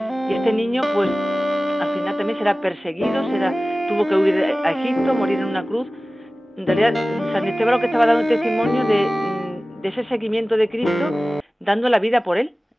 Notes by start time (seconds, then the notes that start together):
Already playing: G3 A3 F4 G4 A4
0.10 C4
0.32 G3 F4 A4 C5
0.82 D4
1.04 G3 C4 D4 F4
3.00 F3 A3 C4 D#4 G4 A4 D5
3.27 C4
3.52 F4
4.01 D#4
4.50 D4
4.75 C4
4.96 F3 C4 D4 D#4 G4 A4
6.67 D#3 A#3 F#4 D5
6.76 G4
6.95 A#3
7.19 D4
7.43 F4
7.92 D#4
8.42 F4
8.63 D#3 A#3 D4 G4 A4
10.82 F3 G3 D4 F4 A#4
11.10 D3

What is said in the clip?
Y este niño, pues, al final también será perseguido, será tuvo que huir a Egipto, morir en una cruz. En realidad, San Esteban lo que estaba dando testimonio de, mm, de ese seguimiento de Cristo, dando la vida por él.